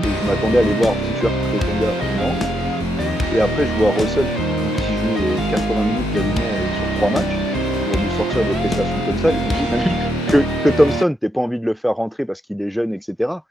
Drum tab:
CC |x-------|--------|x-------|--------|
HH |-ooooooo|oooooooo|-ooooooo|oooooooo|
SD |----o---|----o---|----o---|----o---|
BD |o-------|o-------|o-------|o-------|

CC |x-------|--------|x-------|
HH |-ooooooo|oooooooo|-ooooooo|
SD |----o---|----o---|----o---|
BD |o-------|o-------|o-------|